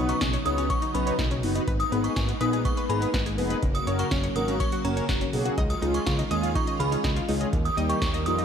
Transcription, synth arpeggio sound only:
0, 0, Header, 1, 2, 480
1, 0, Start_track
1, 0, Tempo, 487805
1, 1649, Time_signature, 4, 2, 24, 8
1, 8312, End_track
2, 0, Start_track
2, 0, Title_t, "Synth arpeggio sound"
2, 0, Program_c, 0, 84
2, 90, Note_on_c, 0, 63, 78
2, 186, Note_off_c, 0, 63, 0
2, 209, Note_on_c, 0, 61, 90
2, 305, Note_off_c, 0, 61, 0
2, 331, Note_on_c, 0, 73, 80
2, 426, Note_off_c, 0, 73, 0
2, 570, Note_on_c, 0, 61, 77
2, 666, Note_off_c, 0, 61, 0
2, 688, Note_on_c, 0, 73, 100
2, 784, Note_off_c, 0, 73, 0
2, 809, Note_on_c, 0, 63, 77
2, 905, Note_off_c, 0, 63, 0
2, 929, Note_on_c, 0, 61, 81
2, 1025, Note_off_c, 0, 61, 0
2, 1049, Note_on_c, 0, 73, 82
2, 1145, Note_off_c, 0, 73, 0
2, 1169, Note_on_c, 0, 63, 90
2, 1265, Note_off_c, 0, 63, 0
2, 1291, Note_on_c, 0, 61, 75
2, 1386, Note_off_c, 0, 61, 0
2, 1529, Note_on_c, 0, 63, 80
2, 1625, Note_off_c, 0, 63, 0
2, 1649, Note_on_c, 0, 71, 104
2, 1745, Note_off_c, 0, 71, 0
2, 1889, Note_on_c, 0, 59, 82
2, 1985, Note_off_c, 0, 59, 0
2, 2129, Note_on_c, 0, 68, 90
2, 2225, Note_off_c, 0, 68, 0
2, 2250, Note_on_c, 0, 59, 76
2, 2345, Note_off_c, 0, 59, 0
2, 2369, Note_on_c, 0, 71, 90
2, 2465, Note_off_c, 0, 71, 0
2, 2489, Note_on_c, 0, 68, 79
2, 2585, Note_off_c, 0, 68, 0
2, 2609, Note_on_c, 0, 59, 96
2, 2705, Note_off_c, 0, 59, 0
2, 2730, Note_on_c, 0, 71, 86
2, 2825, Note_off_c, 0, 71, 0
2, 2849, Note_on_c, 0, 68, 82
2, 2945, Note_off_c, 0, 68, 0
2, 2970, Note_on_c, 0, 59, 74
2, 3065, Note_off_c, 0, 59, 0
2, 3089, Note_on_c, 0, 71, 93
2, 3185, Note_off_c, 0, 71, 0
2, 3210, Note_on_c, 0, 68, 75
2, 3305, Note_off_c, 0, 68, 0
2, 3329, Note_on_c, 0, 59, 78
2, 3425, Note_off_c, 0, 59, 0
2, 3449, Note_on_c, 0, 71, 82
2, 3545, Note_off_c, 0, 71, 0
2, 3809, Note_on_c, 0, 73, 91
2, 3905, Note_off_c, 0, 73, 0
2, 3929, Note_on_c, 0, 66, 81
2, 4025, Note_off_c, 0, 66, 0
2, 4050, Note_on_c, 0, 61, 90
2, 4145, Note_off_c, 0, 61, 0
2, 4169, Note_on_c, 0, 73, 83
2, 4265, Note_off_c, 0, 73, 0
2, 4409, Note_on_c, 0, 61, 77
2, 4505, Note_off_c, 0, 61, 0
2, 4528, Note_on_c, 0, 73, 103
2, 4625, Note_off_c, 0, 73, 0
2, 4650, Note_on_c, 0, 66, 79
2, 4745, Note_off_c, 0, 66, 0
2, 4769, Note_on_c, 0, 61, 81
2, 4865, Note_off_c, 0, 61, 0
2, 4888, Note_on_c, 0, 73, 84
2, 4984, Note_off_c, 0, 73, 0
2, 5009, Note_on_c, 0, 66, 90
2, 5105, Note_off_c, 0, 66, 0
2, 5129, Note_on_c, 0, 61, 73
2, 5225, Note_off_c, 0, 61, 0
2, 5368, Note_on_c, 0, 66, 80
2, 5464, Note_off_c, 0, 66, 0
2, 5488, Note_on_c, 0, 75, 105
2, 5584, Note_off_c, 0, 75, 0
2, 5727, Note_on_c, 0, 63, 80
2, 5824, Note_off_c, 0, 63, 0
2, 5968, Note_on_c, 0, 65, 93
2, 6064, Note_off_c, 0, 65, 0
2, 6089, Note_on_c, 0, 63, 75
2, 6185, Note_off_c, 0, 63, 0
2, 6207, Note_on_c, 0, 75, 93
2, 6304, Note_off_c, 0, 75, 0
2, 6328, Note_on_c, 0, 65, 78
2, 6424, Note_off_c, 0, 65, 0
2, 6449, Note_on_c, 0, 63, 96
2, 6545, Note_off_c, 0, 63, 0
2, 6569, Note_on_c, 0, 75, 85
2, 6665, Note_off_c, 0, 75, 0
2, 6688, Note_on_c, 0, 65, 82
2, 6784, Note_off_c, 0, 65, 0
2, 6809, Note_on_c, 0, 63, 79
2, 6905, Note_off_c, 0, 63, 0
2, 6928, Note_on_c, 0, 75, 96
2, 7024, Note_off_c, 0, 75, 0
2, 7049, Note_on_c, 0, 65, 77
2, 7145, Note_off_c, 0, 65, 0
2, 7169, Note_on_c, 0, 63, 77
2, 7265, Note_off_c, 0, 63, 0
2, 7288, Note_on_c, 0, 75, 83
2, 7385, Note_off_c, 0, 75, 0
2, 7648, Note_on_c, 0, 75, 90
2, 7744, Note_off_c, 0, 75, 0
2, 7768, Note_on_c, 0, 67, 81
2, 7864, Note_off_c, 0, 67, 0
2, 7888, Note_on_c, 0, 63, 90
2, 7984, Note_off_c, 0, 63, 0
2, 8008, Note_on_c, 0, 75, 82
2, 8105, Note_off_c, 0, 75, 0
2, 8250, Note_on_c, 0, 63, 78
2, 8312, Note_off_c, 0, 63, 0
2, 8312, End_track
0, 0, End_of_file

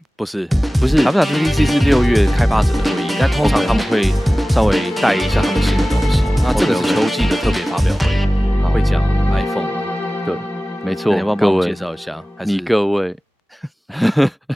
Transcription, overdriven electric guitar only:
0, 0, Header, 1, 2, 480
1, 0, Start_track
1, 0, Key_signature, -2, "minor"
1, 0, Tempo, 468750
1, 524, Time_signature, 4, 2, 24, 8
1, 13899, End_track
2, 0, Start_track
2, 0, Title_t, "Overdriven electric guitar"
2, 0, Program_c, 0, 29
2, 1007, Note_on_c, 0, 55, 94
2, 1054, Note_off_c, 0, 55, 0
2, 1247, Note_on_c, 0, 55, 107
2, 1355, Note_off_c, 0, 55, 0
2, 1369, Note_on_c, 0, 53, 101
2, 1474, Note_off_c, 0, 53, 0
2, 1488, Note_on_c, 0, 62, 95
2, 1534, Note_off_c, 0, 62, 0
2, 1608, Note_on_c, 0, 58, 99
2, 1720, Note_off_c, 0, 58, 0
2, 1727, Note_on_c, 0, 62, 80
2, 1806, Note_off_c, 0, 62, 0
2, 1848, Note_on_c, 0, 58, 75
2, 1925, Note_off_c, 0, 58, 0
2, 2929, Note_on_c, 0, 55, 99
2, 2975, Note_off_c, 0, 55, 0
2, 3167, Note_on_c, 0, 55, 107
2, 3275, Note_off_c, 0, 55, 0
2, 3288, Note_on_c, 0, 53, 100
2, 3393, Note_off_c, 0, 53, 0
2, 3404, Note_on_c, 0, 62, 98
2, 3452, Note_off_c, 0, 62, 0
2, 3526, Note_on_c, 0, 58, 99
2, 3638, Note_off_c, 0, 58, 0
2, 3647, Note_on_c, 0, 62, 75
2, 3726, Note_off_c, 0, 62, 0
2, 3765, Note_on_c, 0, 58, 76
2, 3844, Note_off_c, 0, 58, 0
2, 4847, Note_on_c, 0, 55, 99
2, 4894, Note_off_c, 0, 55, 0
2, 5086, Note_on_c, 0, 55, 116
2, 5195, Note_off_c, 0, 55, 0
2, 5206, Note_on_c, 0, 53, 108
2, 5313, Note_off_c, 0, 53, 0
2, 5324, Note_on_c, 0, 62, 97
2, 5373, Note_off_c, 0, 62, 0
2, 5444, Note_on_c, 0, 58, 99
2, 5558, Note_off_c, 0, 58, 0
2, 5562, Note_on_c, 0, 62, 82
2, 5643, Note_off_c, 0, 62, 0
2, 5683, Note_on_c, 0, 58, 77
2, 5763, Note_off_c, 0, 58, 0
2, 6762, Note_on_c, 0, 55, 105
2, 6812, Note_off_c, 0, 55, 0
2, 7001, Note_on_c, 0, 55, 114
2, 7112, Note_off_c, 0, 55, 0
2, 7124, Note_on_c, 0, 53, 105
2, 7232, Note_off_c, 0, 53, 0
2, 7237, Note_on_c, 0, 62, 100
2, 7289, Note_off_c, 0, 62, 0
2, 7362, Note_on_c, 0, 58, 107
2, 7476, Note_off_c, 0, 58, 0
2, 7484, Note_on_c, 0, 62, 80
2, 7564, Note_off_c, 0, 62, 0
2, 7605, Note_on_c, 0, 58, 76
2, 7684, Note_off_c, 0, 58, 0
2, 8202, Note_on_c, 0, 55, 96
2, 8427, Note_off_c, 0, 55, 0
2, 13899, End_track
0, 0, End_of_file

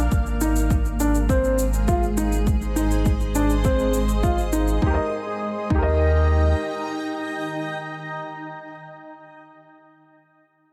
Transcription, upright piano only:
0, 0, Header, 1, 2, 480
1, 0, Start_track
1, 0, Key_signature, -3, "major"
1, 0, Tempo, 588235
1, 93, Time_signature, 4, 2, 24, 8
1, 8748, End_track
2, 0, Start_track
2, 0, Title_t, "Upright piano"
2, 0, Program_c, 0, 0
2, 336, Note_on_c, 0, 63, 65
2, 591, Note_off_c, 0, 63, 0
2, 815, Note_on_c, 0, 62, 61
2, 943, Note_off_c, 0, 62, 0
2, 1055, Note_on_c, 0, 60, 74
2, 1310, Note_off_c, 0, 60, 0
2, 1534, Note_on_c, 0, 65, 67
2, 1661, Note_off_c, 0, 65, 0
2, 1773, Note_on_c, 0, 63, 69
2, 1901, Note_off_c, 0, 63, 0
2, 2252, Note_on_c, 0, 63, 62
2, 2508, Note_off_c, 0, 63, 0
2, 2734, Note_on_c, 0, 62, 61
2, 2862, Note_off_c, 0, 62, 0
2, 2974, Note_on_c, 0, 60, 73
2, 3229, Note_off_c, 0, 60, 0
2, 3453, Note_on_c, 0, 65, 67
2, 3581, Note_off_c, 0, 65, 0
2, 3693, Note_on_c, 0, 63, 61
2, 3821, Note_off_c, 0, 63, 0
2, 3934, Note_on_c, 0, 63, 61
2, 3967, Note_on_c, 0, 67, 61
2, 3999, Note_on_c, 0, 70, 58
2, 4031, Note_on_c, 0, 75, 61
2, 4068, Note_off_c, 0, 63, 0
2, 4085, Note_off_c, 0, 67, 0
2, 4103, Note_off_c, 0, 70, 0
2, 4120, Note_off_c, 0, 75, 0
2, 4654, Note_on_c, 0, 63, 56
2, 4689, Note_on_c, 0, 67, 56
2, 4720, Note_on_c, 0, 70, 59
2, 4753, Note_on_c, 0, 75, 54
2, 7045, Note_off_c, 0, 63, 0
2, 7062, Note_off_c, 0, 67, 0
2, 7078, Note_off_c, 0, 70, 0
2, 7094, Note_off_c, 0, 75, 0
2, 8748, End_track
0, 0, End_of_file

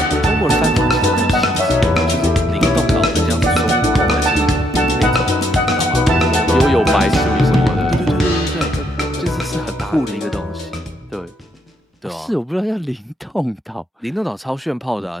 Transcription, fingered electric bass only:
0, 0, Header, 1, 2, 480
1, 0, Start_track
1, 0, Key_signature, 2, "major"
1, 0, Tempo, 531915
1, 1651, Time_signature, 4, 2, 24, 8
1, 13226, End_track
2, 0, Start_track
2, 0, Title_t, "Fingered electric bass"
2, 0, Program_c, 0, 33
2, 98, Note_on_c, 0, 38, 103
2, 369, Note_off_c, 0, 38, 0
2, 448, Note_on_c, 0, 33, 95
2, 633, Note_off_c, 0, 33, 0
2, 691, Note_on_c, 0, 35, 105
2, 875, Note_off_c, 0, 35, 0
2, 920, Note_on_c, 0, 42, 88
2, 1388, Note_off_c, 0, 42, 0
2, 1529, Note_on_c, 0, 35, 93
2, 1619, Note_off_c, 0, 35, 0
2, 1648, Note_on_c, 0, 40, 118
2, 1930, Note_off_c, 0, 40, 0
2, 2015, Note_on_c, 0, 40, 102
2, 2284, Note_off_c, 0, 40, 0
2, 2363, Note_on_c, 0, 35, 106
2, 2548, Note_off_c, 0, 35, 0
2, 2612, Note_on_c, 0, 33, 107
2, 2793, Note_off_c, 0, 33, 0
2, 2838, Note_on_c, 0, 40, 82
2, 3304, Note_off_c, 0, 40, 0
2, 3446, Note_on_c, 0, 33, 91
2, 3534, Note_off_c, 0, 33, 0
2, 3567, Note_on_c, 0, 38, 124
2, 3846, Note_off_c, 0, 38, 0
2, 3926, Note_on_c, 0, 38, 100
2, 4196, Note_off_c, 0, 38, 0
2, 4274, Note_on_c, 0, 36, 97
2, 4460, Note_off_c, 0, 36, 0
2, 4526, Note_on_c, 0, 35, 103
2, 4707, Note_off_c, 0, 35, 0
2, 4754, Note_on_c, 0, 42, 83
2, 5219, Note_off_c, 0, 42, 0
2, 5354, Note_on_c, 0, 35, 95
2, 5444, Note_off_c, 0, 35, 0
2, 5479, Note_on_c, 0, 40, 117
2, 5759, Note_off_c, 0, 40, 0
2, 5836, Note_on_c, 0, 40, 99
2, 6108, Note_off_c, 0, 40, 0
2, 6187, Note_on_c, 0, 37, 104
2, 6373, Note_off_c, 0, 37, 0
2, 6437, Note_on_c, 0, 38, 104
2, 6620, Note_off_c, 0, 38, 0
2, 6670, Note_on_c, 0, 33, 94
2, 7136, Note_off_c, 0, 33, 0
2, 7286, Note_on_c, 0, 38, 89
2, 7370, Note_off_c, 0, 38, 0
2, 7402, Note_on_c, 0, 38, 87
2, 7681, Note_off_c, 0, 38, 0
2, 7764, Note_on_c, 0, 38, 90
2, 7948, Note_off_c, 0, 38, 0
2, 8004, Note_on_c, 0, 37, 71
2, 8273, Note_off_c, 0, 37, 0
2, 8358, Note_on_c, 0, 35, 82
2, 9093, Note_off_c, 0, 35, 0
2, 9320, Note_on_c, 0, 40, 89
2, 9602, Note_off_c, 0, 40, 0
2, 9683, Note_on_c, 0, 40, 85
2, 9869, Note_off_c, 0, 40, 0
2, 9929, Note_on_c, 0, 35, 73
2, 10199, Note_off_c, 0, 35, 0
2, 10284, Note_on_c, 0, 33, 84
2, 11020, Note_off_c, 0, 33, 0
2, 13226, End_track
0, 0, End_of_file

